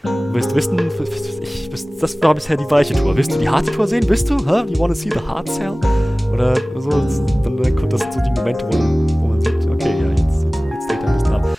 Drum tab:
HH |----------------|x-x-x-x-x-x-x-x-|x-x-x-x-x-x-x-x-|x-x-x-x-x-x-x-x-|
SD |----r-------r---|----r-------r---|----r-------r---|----r-------r---|
BD |----------------|o-----oo--o-----|o-------o-o--o--|--------o----oo-|